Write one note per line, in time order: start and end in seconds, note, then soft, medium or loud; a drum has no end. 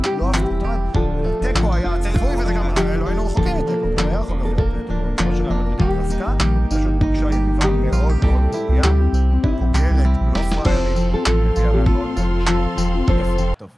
0.00 0.94 E3 medium
0.00 0.20 G3 medium
0.00 1.01 C4 medium
0.00 0.21 C4 medium
0.00 0.33 E4 medium
0.04 0.20 E4 medium
0.04 0.18 G4 medium
0.04 0.14 G4 medium
0.04 clap medium
0.20 0.46 G1 medium
0.20 0.33 C4 soft
0.20 0.34 E4 soft
0.20 0.34 G4 medium
0.33 0.64 E3 medium
0.33 0.62 G3 medium
0.33 0.63 C4 medium
0.33 0.64 E4 medium
0.33 0.65 G4 medium
0.33 0.95 G4 medium
0.33 clap loud
0.50 0.62 E1 medium
0.64 0.89 E1 medium
0.64 0.94 G3 medium
0.64 0.94 C4 medium
0.64 0.94 E4 medium
0.64 0.95 G4 medium
0.93 1.33 D1 loud
0.93 1.24 D3 medium
0.93 1.22 F3 medium
0.93 1.23 D4 medium
0.93 1.24 F4 medium
0.93 1.25 A4 medium
0.93 1.82 A4 medium
0.93 kick loud
1.23 1.41 F3 medium
1.23 2.15 A3 medium
1.23 1.41 D4 medium
1.23 1.40 F4 medium
1.23 1.38 A4 medium
1.40 1.53 F1 medium
1.40 1.54 D4 soft
1.40 1.54 F4 soft
1.40 1.54 A4 medium
1.54 1.80 A1 loud
1.54 1.71 D3 medium
1.54 1.72 F3 medium
1.54 1.72 C4 medium
1.54 1.71 D4 medium
1.54 1.70 F4 medium
1.54 1.69 A4 medium
1.54 clap loud
1.70 2.02 D4 soft
1.70 2.01 F4 soft
1.70 1.99 A4 soft
1.84 3.03 F1 medium
1.84 3.36 F3 medium
1.84 2.13 F4 medium
2.00 2.32 D4 soft
2.00 2.31 F4 soft
2.00 2.29 A4 medium
2.14 2.75 A3 medium
2.14 2.76 F4 medium
2.14 kick loud
2.31 2.43 D4 soft
2.31 2.44 F4 soft
2.31 2.45 A4 medium
2.44 2.62 F3 medium
2.44 2.62 D4 medium
2.44 2.61 F4 medium
2.44 2.60 A4 medium
2.61 2.75 D4 soft
2.61 2.75 F4 soft
2.61 2.76 A4 medium
2.75 3.06 D3 medium
2.75 3.04 F3 medium
2.75 3.44 A3 medium
2.75 3.05 D4 medium
2.75 3.06 F4 medium
2.75 3.37 G4 medium
2.75 3.06 A4 medium
2.75 clap loud
3.05 3.32 E1 medium
3.05 3.23 F3 medium
3.05 3.22 D4 medium
3.05 3.21 F4 medium
3.05 3.20 A4 medium
3.21 3.36 D4 soft
3.21 3.37 F4 soft
3.21 3.36 A4 soft
3.36 3.62 D1 loud
3.36 3.67 D3 medium
3.36 3.65 F3 medium
3.36 3.65 A#3 medium
3.36 3.66 D4 medium
3.36 3.97 A4 loud
3.36 kick medium
3.66 3.83 F3 medium
3.66 3.84 A#3 medium
3.66 3.82 D4 medium
3.66 3.81 A#4 medium
3.83 3.96 D1 loud
3.83 3.96 A#3 soft
3.83 3.96 D4 medium
3.83 3.97 A#4 medium
3.96 4.23 F1 medium
3.96 4.14 D3 medium
3.96 4.14 F3 medium
3.96 4.14 A#3 medium
3.96 4.13 D4 medium
3.96 4.42 A#4 medium
3.96 4.11 A#4 medium
3.96 clap medium
4.13 4.44 A#3 soft
4.13 4.43 D4 soft
4.13 4.42 A#4 soft
4.28 4.78 E1 medium
4.28 5.87 F3 medium
4.43 4.75 A#3 soft
4.43 4.74 D4 soft
4.43 4.50 A4 medium
4.43 4.73 A#4 medium
4.58 5.20 A#3 medium
4.58 5.03 A#4 loud
4.58 kick loud
4.74 4.87 A#3 soft
4.74 4.88 D4 soft
4.74 4.88 A#4 soft
4.88 5.14 D1 medium
4.88 5.05 F3 medium
4.88 5.05 A#3 medium
4.88 5.04 D4 medium
4.88 5.02 A#4 medium
5.03 5.17 A#3 soft
5.03 5.18 D4 soft
5.03 5.21 A4 loud
5.03 5.18 A#4 soft
5.18 5.44 F1 loud
5.18 5.49 D3 medium
5.18 5.46 F3 medium
5.18 5.47 A#3 medium
5.18 5.48 D4 medium
5.18 5.82 F4 medium
5.18 5.49 A#4 medium
5.18 clap loud
5.48 5.75 F1 medium
5.48 5.65 F3 medium
5.48 5.66 A#3 medium
5.48 5.65 D4 medium
5.48 5.63 A#4 medium
5.65 5.78 A#3 soft
5.65 5.79 D4 soft
5.65 5.79 A#4 medium
5.78 6.18 D#1 loud
5.78 6.09 D#3 medium
5.78 6.07 G3 medium
5.78 6.08 A#3 medium
5.78 6.09 D#4 medium
5.78 6.67 G4 loud
5.78 6.10 G4 medium
5.78 kick medium
6.09 6.26 G3 medium
6.09 6.26 A#3 medium
6.09 6.25 D#4 medium
6.09 6.23 G4 medium
6.09 tambourine medium
6.25 6.38 G1 loud
6.25 6.38 A#3 soft
6.25 6.39 D#4 soft
6.25 6.39 G4 medium
6.38 6.65 A#1 medium
6.38 6.56 D#3 medium
6.38 6.57 G3 medium
6.38 6.56 A#3 medium
6.38 6.55 D#4 medium
6.38 6.54 G4 medium
6.38 clap loud
6.55 6.87 A#3 soft
6.55 6.86 D#4 soft
6.55 6.84 G4 medium
6.71 7.88 G1 medium
6.71 8.30 A#3 medium
6.71 7.00 D#4 medium
6.71 tambourine medium
6.85 7.17 A#3 soft
6.85 7.16 D#4 soft
6.85 7.14 G4 medium
7.01 7.64 D#4 medium
7.01 7.62 D#4 medium
7.01 kick loud
7.16 7.30 A#3 soft
7.16 7.30 D#4 soft
7.16 7.30 G4 medium
7.29 7.47 G3 medium
7.29 7.48 A#3 medium
7.29 7.47 D#4 medium
7.29 7.46 G4 medium
7.29 tambourine medium
7.47 7.61 A#3 soft
7.47 7.61 D#4 soft
7.47 7.62 G4 medium
7.61 7.92 D#3 medium
7.61 7.90 G3 medium
7.61 7.92 A#3 medium
7.61 7.92 D#4 medium
7.61 7.93 G4 medium
7.61 8.23 G4 medium
7.61 clap loud
7.92 8.17 A#1 medium
7.92 8.09 G3 medium
7.92 8.09 A#3 medium
7.92 8.09 D#4 medium
7.92 8.10 F4 medium
7.92 8.08 G4 medium
7.92 tambourine medium
8.09 8.23 A#3 soft
8.09 8.23 D#4 soft
8.09 8.23 G4 soft
8.22 8.47 C2 loud
8.22 8.53 C3 medium
8.22 8.51 G3 medium
8.22 8.52 C4 medium
8.22 8.53 E4 medium
8.22 8.54 G4 medium
8.22 8.83 A4 medium
8.22 kick loud
8.52 8.69 G3 medium
8.52 8.70 C4 medium
8.52 8.70 E4 medium
8.52 8.69 G4 medium
8.52 tambourine medium
8.69 8.80 C2 loud
8.69 8.83 C4 soft
8.69 8.84 E4 soft
8.69 8.83 G4 medium
8.83 9.08 D2 medium
8.83 9.00 C3 medium
8.83 9.01 G3 medium
8.83 9.01 C4 medium
8.83 9.00 E4 medium
8.83 9.40 G4 medium
8.83 8.99 G4 medium
8.83 clap loud
9.00 9.31 C4 soft
9.00 9.31 E4 soft
9.00 9.29 G4 soft
9.13 9.38 C2 medium
9.13 10.96 C4 medium
9.13 tambourine medium
9.31 9.61 C4 soft
9.31 9.60 E4 medium
9.31 9.59 G4 medium
9.43 10.31 E4 medium
9.43 10.04 E4 medium
9.43 kick loud
9.60 9.72 A#1 medium
9.60 9.73 C4 soft
9.60 9.74 E4 soft
9.60 9.74 G4 medium
9.73 9.88 C2 medium
9.73 9.91 G3 medium
9.73 9.91 C4 medium
9.73 9.91 E4 medium
9.73 9.89 G4 medium
9.73 clap medium
9.73 tambourine medium
9.90 10.16 C2 loud
9.90 10.04 C4 soft
9.90 10.04 E4 soft
9.90 10.04 G4 soft
10.04 10.35 C3 medium
10.04 10.33 G3 medium
10.04 10.34 C4 medium
10.04 10.34 E4 medium
10.04 10.35 G4 medium
10.21 10.32 A#1 medium
10.34 10.60 E1 medium
10.34 10.64 G3 medium
10.34 10.64 C4 medium
10.34 10.66 E4 medium
10.34 10.66 G4 medium
10.34 snare medium
10.52 snare medium
10.65 11.15 F1 loud
10.65 10.94 F3 medium
10.65 10.95 C4 medium
10.65 10.95 F4 medium
10.65 13.54 A4 medium
10.65 10.96 A4 medium
10.65 11.13 C5 loud
10.65 13.54 C5 medium
10.65 13.54 F5 medium
10.65 13.54 C6 medium
10.65 kick medium
10.65 crash loud
10.95 11.12 F3 medium
10.95 11.12 C4 medium
10.95 11.12 F4 medium
10.95 11.10 A4 medium
10.95 tambourine medium
11.12 11.25 C4 soft
11.12 11.25 F4 soft
11.12 11.26 A4 medium
11.12 11.25 A4 medium
11.25 11.51 A1 loud
11.25 11.73 F3 medium
11.25 11.73 C4 medium
11.25 11.72 F4 medium
11.25 11.75 A4 medium
11.25 11.71 A4 medium
11.25 clap loud
11.56 11.95 A1 medium
11.56 12.15 F4 medium
11.56 tambourine medium
11.72 12.04 C4 soft
11.72 12.03 F4 medium
11.72 11.79 G4 medium
11.72 12.01 A4 medium
11.86 12.44 F4 medium
11.86 12.46 A4 medium
11.86 kick loud
12.03 12.16 C4 soft
12.03 12.17 F4 soft
12.03 12.17 A4 medium
12.17 12.67 F1 medium
12.17 12.46 F3 medium
12.17 12.47 C4 medium
12.17 12.47 F4 medium
12.17 12.48 A4 medium
12.17 tambourine medium
12.47 12.76 F3 medium
12.47 12.77 C4 medium
12.47 12.91 F4 medium
12.47 12.78 F4 medium
12.47 12.78 A4 medium
12.47 clap loud
12.77 13.02 E1 medium
12.77 12.94 F3 medium
12.77 12.95 C4 medium
12.77 12.94 F4 medium
12.77 12.93 A4 medium
12.77 tambourine medium
12.94 13.08 C4 soft
12.94 13.08 F4 medium
12.94 13.08 A4 medium
13.08 13.54 F1 loud
13.08 13.36 F3 medium
13.08 13.38 C4 medium
13.08 13.38 F4 medium
13.08 13.39 A4 medium
13.08 13.54 C5 loud
13.08 kick loud
13.38 13.54 F3 medium
13.38 13.54 C4 medium
13.38 13.54 F4 medium
13.38 13.53 A4 medium
13.38 tambourine medium